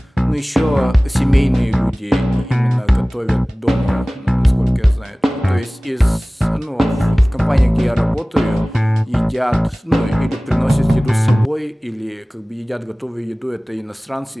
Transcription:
0.17 slap bass B1, closed hi-hat
0.38 closed hi-hat
0.56 slap bass B1, snare, closed hi-hat
0.76 slap bass B1, closed hi-hat
0.95 kick, closed hi-hat
1.15 slap bass B1, closed hi-hat
1.33 kick, closed hi-hat
1.54 snare, closed hi-hat
1.72 slap bass B1, closed hi-hat
1.93 muted slap bass stroke, closed hi-hat
2.12 slap bass B1, snare, closed hi-hat
2.32 closed hi-hat
2.51 slap bass B2, closed hi-hat
2.71 closed hi-hat
2.89 slap bass B1, kick, closed hi-hat
3.10 closed hi-hat
3.28 slap bass B1, closed hi-hat
3.49 muted slap bass stroke, closed hi-hat
3.67 slap bass B1, snare, closed hi-hat
3.88 slap bass B1, closed hi-hat
4.07 snare, closed hi-hat
4.27 slap bass B1, closed hi-hat
4.45 kick, closed hi-hat
4.66 closed hi-hat
4.84 kick, closed hi-hat
5.05 closed hi-hat
5.23 snare, closed hi-hat
5.44 slap bass F#2, closed hi-hat
5.63 closed hi-hat
5.83 closed hi-hat
6.01 slap bass A1, kick, closed hi-hat
6.22 closed hi-hat
6.41 slap bass A1, closed hi-hat
6.62 closed hi-hat
6.80 slap bass A1, snare, closed hi-hat
7.00 slap bass A1, closed hi-hat
7.18 kick, closed hi-hat
7.39 slap bass A1, closed hi-hat
7.58 kick, closed hi-hat
7.78 snare, closed hi-hat
7.96 slap bass A1, closed hi-hat
8.17 muted slap bass stroke, closed hi-hat
8.36 slap bass A1, snare, closed hi-hat
8.56 closed hi-hat
8.75 slap bass A2, closed hi-hat
8.96 closed hi-hat
9.13 slap bass A1, closed hi-hat
9.34 closed hi-hat
9.52 slap bass A1, closed hi-hat
9.72 muted slap bass stroke, closed hi-hat
9.91 slap bass A1, snare, closed hi-hat
10.12 slap bass A1, closed hi-hat
10.31 snare, closed hi-hat
10.50 slap bass A1, closed hi-hat
10.69 closed hi-hat, high tom
10.90 closed hi-hat, high tom
11.08 slap bass A2, closed hi-hat
11.28 closed hi-hat, mid tom

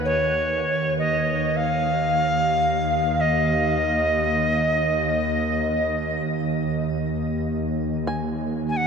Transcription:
Already playing: synth drone D#2
0.05 native american-style wooden flute C#5
0.99 native american-style wooden flute D#5
1.57 native american-style wooden flute F5
3.21 native american-style wooden flute D#5
8.07 five-string banjo G#5
8.69 native american-style wooden flute G#5
8.77 native american-style wooden flute F#5

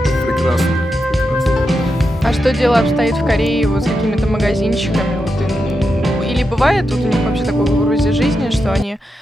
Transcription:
0.05 fingered electric bass C2, upright piano C4 E4 G4, tonewheel organ C5, glockenspiel C7, kick, closed hi-hat
0.37 fingered electric bass E2, closed hi-hat
0.50 snare
0.59 clean electric guitar E4 G4 C5, snare, closed hi-hat
0.92 fingered electric bass C2, closed hi-hat
1.14 kick, closed hi-hat
1.31 fingered electric bass C3
1.46 fingered electric bass C2, upright piano C4 E4 G4, kick, closed hi-hat
1.56 fingered electric bass C2, clean electric guitar C4 A4
1.67 clean electric guitar B3 E4 G4 C5, snare, closed hi-hat
1.84 fingered electric bass B1, clean electric guitar G3 E4, snare
2.01 fingered electric bass D#2, kick, closed hi-hat
2.21 fingered electric bass D2, upright piano F#3 A3 D4 A4, kick, crash
2.54 tonewheel organ D4, closed hi-hat
2.65 upright piano F#3 A3 D4 A4
2.75 fingered electric bass C2, tonewheel organ D4, clean electric guitar F#4 A4 D5, snare, closed hi-hat
3.07 fingered electric bass D2, closed hi-hat
3.12 tonewheel organ E4
3.20 upright piano F#3 A3 D4 A4
3.26 tonewheel organ C#4, closed hi-hat
3.31 tonewheel organ D4, kick
3.63 fingered electric bass B1, kick, closed hi-hat
3.75 fingered electric bass C2
3.81 tonewheel organ B3
3.86 tonewheel organ A3, clean electric guitar F#4 A4 D5, snare, closed hi-hat
4.02 snare
4.18 fingered electric bass D2, kick, closed hi-hat
4.29 fingered electric bass B1
4.39 fingered electric bass C2, upright piano E3 G3 C4 G4, tonewheel organ G3, kick, closed hi-hat
4.72 closed hi-hat
4.83 fingered electric bass A1, upright piano E3 G3 C4 E4, snare
4.90 tonewheel organ A3
4.94 tonewheel organ G3, clean electric guitar E4 G4 C5, snare, closed hi-hat
5.27 fingered electric bass G1, clean electric guitar B3 G4, closed hi-hat
5.38 upright piano E3 G3 C4 G4, clean electric guitar A3 F#4
5.49 fingered electric bass F#1, clean electric guitar G3 E4, closed hi-hat
5.66 clean electric guitar E3 C4
5.82 fingered electric bass E1, upright piano B5, kick, closed hi-hat
6.03 fingered electric bass C2, clean electric guitar E4 G4 C5, upright piano A5, snare, closed hi-hat
6.21 snare
6.36 fingered electric bass C2, upright piano G5, kick, closed hi-hat
6.57 fingered electric bass B1, upright piano D3 A3 B3 G4, kick, closed hi-hat
6.91 tonewheel organ B3, closed hi-hat
7.00 upright piano D3 A3 B3 G4
7.12 fingered electric bass A1, clean electric guitar D4 A4 B4, snare, closed hi-hat
7.44 fingered electric bass B1, tonewheel organ D4, closed hi-hat
7.54 upright piano D3 A3 B3 G4
7.64 tonewheel organ C#4, kick, closed hi-hat
7.69 tonewheel organ D4
7.99 fingered electric bass G1, kick, closed hi-hat
8.10 fingered electric bass A1
8.21 tonewheel organ A3, clean electric guitar D4 A4 B4, snare, closed hi-hat
8.38 snare
8.54 fingered electric bass B1, kick, closed hi-hat
8.64 fingered electric bass C#2
8.75 fingered electric bass C2, upright piano E3 G3 C4 G4, tonewheel organ B3, kick, closed hi-hat

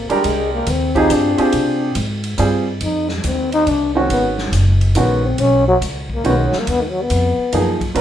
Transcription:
Already playing: trombone A#3
0.09 trombone G3, grand piano G#3 D4 G4 A#4, muted upright bass stroke, ride
0.24 upright bass C2, trombone G#3, ride
0.54 trombone A#3
0.67 upright bass D#2, trombone C4, hi-hat pedal, ride
0.95 grand piano C4 F4 G4 G#4, trombone D#4, kick, ride
1.10 upright bass G2, trombone D4, hi-hat pedal, ride
1.38 grand piano C4 F4 G4 G#4, muted upright bass stroke, ride
1.52 upright bass C3, ride
1.95 upright bass G#2, hi-hat pedal, ride
2.24 ride
2.38 upright bass G2, grand piano G3 C4 F4 G#4, hi-hat pedal, ride
2.81 upright bass F2, trombone D#4, ride
3.09 trombone G3, snare
3.24 upright bass D#2, trombone C4, hi-hat pedal, ride
3.52 trombone D#4, ride
3.67 upright bass C2, trombone D4, ride
3.95 grand piano D#3 G#3 C#4 F#4, trombone C4
4.10 upright bass G#1, trombone B3, ride
4.38 snare
4.52 upright bass F#1, hi-hat pedal, ride
4.81 ride
4.95 upright bass A#1, grand piano D#3 G#3 C#4 F#4, trombone B3, hi-hat pedal, ride
5.25 trombone C4
5.38 upright bass B1, trombone C#4, ride
5.68 trombone F#3
5.81 upright bass C#2, hi-hat pedal, ride
6.10 kick
6.15 trombone A#3
6.24 upright bass B1, grand piano D#3 G#3 C#4 F#4, trombone B3, ride
6.37 trombone D#3
6.46 trombone F#3
6.53 muted upright bass stroke, snare
6.59 trombone A#3
6.67 upright bass D#2, trombone B3, ride
6.81 trombone D#3
6.90 trombone F#3
7.02 trombone B3
7.10 upright bass F2, hi-hat pedal, ride
7.38 muted upright bass stroke
7.52 upright bass F#2, grand piano F3 A#3 D#4 G#4, hi-hat pedal, ride
7.81 kick, ride
7.95 upright bass G#2, grand piano F#3 B3 F4 A#4, ride

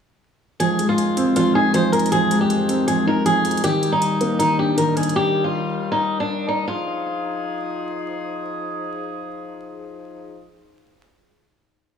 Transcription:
0.60 woodwind section F2 D#3 G#3, grand piano F3, steel-string acoustic guitar G#4, closed hi-hat
0.79 grand piano G#3, closed hi-hat
0.89 steel-string acoustic guitar F4
0.98 closed hi-hat
1.17 grand piano C4, closed hi-hat
1.36 grand piano F3, steel-string acoustic guitar F4, closed hi-hat
1.55 grand piano D#4, steel-string acoustic guitar G#4
1.74 grand piano F3, steel-string acoustic guitar C5, closed hi-hat
1.92 steel-string acoustic guitar A#4, closed hi-hat
1.99 closed hi-hat
2.06 closed hi-hat
2.12 grand piano F3, steel-string acoustic guitar G#4, closed hi-hat
2.31 grand piano G#3, closed hi-hat
2.41 steel-string acoustic guitar G4
2.50 closed hi-hat
2.69 grand piano C4, closed hi-hat
2.88 grand piano F3, steel-string acoustic guitar G#4, closed hi-hat
3.07 grand piano D#4, steel-string acoustic guitar A#4
3.26 grand piano F3, steel-string acoustic guitar G#4, closed hi-hat
3.45 closed hi-hat
3.51 closed hi-hat
3.57 closed hi-hat
3.64 woodwind section D#2 D#3 G3, grand piano D#3, steel-string acoustic guitar G4, closed hi-hat
3.83 grand piano G3, closed hi-hat
3.92 steel-string acoustic guitar D#4
4.02 closed hi-hat
4.21 grand piano A#3, closed hi-hat
4.39 grand piano D#3, steel-string acoustic guitar D#4, closed hi-hat
4.58 grand piano D4, steel-string acoustic guitar G4
4.78 grand piano D#3, steel-string acoustic guitar A#4, closed hi-hat
4.97 steel-string acoustic guitar G#4, closed hi-hat
5.03 closed hi-hat
5.09 closed hi-hat
5.16 steel-string acoustic guitar G4
5.44 steel-string acoustic guitar F4
5.92 steel-string acoustic guitar D#4
6.20 steel-string acoustic guitar D4
6.48 steel-string acoustic guitar D#4
6.68 woodwind section F3 D#4 G#4, steel-string acoustic guitar F4

